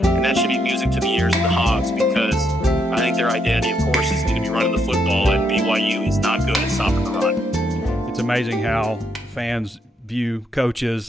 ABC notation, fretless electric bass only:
X:1
M:4/4
L:1/16
Q:1/4=92
K:F
V:1 name="Fretless electric bass" clef=bass
F,, z4 C,, z F,,3 C,, z3 D,,2 | D,, z4 A,,, z D,,3 A,,, z3 F,,2 | C,, z4 G,,, z C,,3 G,,, z3 E,,2 | G,,, z4 D,, z G,,,3 D,, z3 =B,,,2 |]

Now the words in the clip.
and that should be music to the ears of the Hogs because I think their identity, of course, is going to be running the football, and BYU is not good at stopping the run it's amazing how fans view coaches.